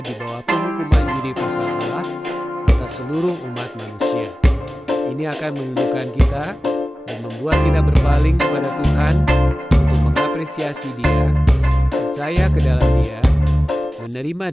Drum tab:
HH |xxx-xxxxxxx-xxox|xxxxxxx-xxxxxxx-|xxx-xxxxxxx-xxx-|xxx-xxxxxxxxxxxx|
SD |----r-------r---|----r-------r---|----r-------r---|----r-------r---|
BD |----o-------o---|----o-------o---|----o-------o---|----o-------o---|